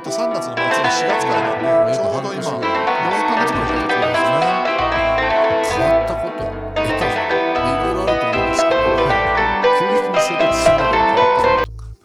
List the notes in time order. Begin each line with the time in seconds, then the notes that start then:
Already playing: E3
0.05 B3 E4 G4
0.31 B2
0.56 B3 C4 E4 G4
0.70 A3 C4
0.82 A2 E3 B3
1.06 F#3 A3 B3 E4
1.33 E2 E3 G3
1.59 A3 B3 E4
1.85 F#2
2.12 F#3 A3 C4
2.37 F#2
2.61 F#3 A3 C4 E4
2.75 A3 C4
2.87 B2 F#3 B3
3.11 F#3 A3
3.15 B3 D#4
3.37 F#2 D#3 G3
3.46 E3 G3
3.52 E3 G3
3.61 E3 G3
3.66 E3 F#3 G3 B3 D#4
3.76 E3 G3
3.89 E3 G3 B3
4.02 B3 D#4
4.14 B3 C4 E4 G4
4.42 B2 B3 F#4
4.65 B3 C4 E4 G4
4.78 D#4 F#4
4.92 A2 C4 E4
5.18 A3 C4 E4
5.22 A3
5.30 A3
5.36 F#3
5.44 A3
5.48 E2 E3
5.71 B3
5.75 G3 A3 C4 E4
6.01 B2
6.26 A3 B3 D#4
6.52 F#2
6.76 A3 B3 D#4
6.89 A3 C4
7.01 G3 B3
7.05 E3
7.16 F#3 A3
7.29 G3 B3 E4 G4
7.55 B2 B3 E4
7.81 B3 E4 G4
8.07 E3 B3 D#5
8.33 B3 C4 E4 G4 E5
8.58 B2 B3 E5
8.71 A3 C5
8.85 B3 E4 G4
8.98 G3 B4
9.09 G2 D3 G4
9.35 F#3 G3 B3 D4 A4
9.62 D3 G3 B4
9.89 G3 B3 D4
10.14 C3 C4 D#5
10.38 G3 C4 E4 E5
10.65 G2 C4 E5
10.78 A3 C5
10.91 F#3 G3 C4 E4 A4
11.17 B2 F#3 B4
11.42 F#3 A3 B3 D#4 C5
11.57 G3 B4